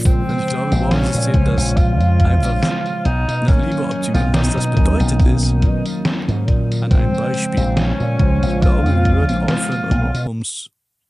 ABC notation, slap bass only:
X:1
M:4/4
L:1/16
Q:"Swing 16ths" 1/4=70
K:Bbm
V:1 name="Slap bass" clef=bass
^A,, z2 B,,,2 B,, D,, B,,,2 F,,2 B,,, z2 =B,,, =B,, | z3 =B,,,2 =B,, ^D,, B,,,3 B,, z2 A,, ^A,,2- | ^A,, z2 B,,,2 B,, D,, B,,,2 F,,2 B,,, z2 =B,,, =B,, |]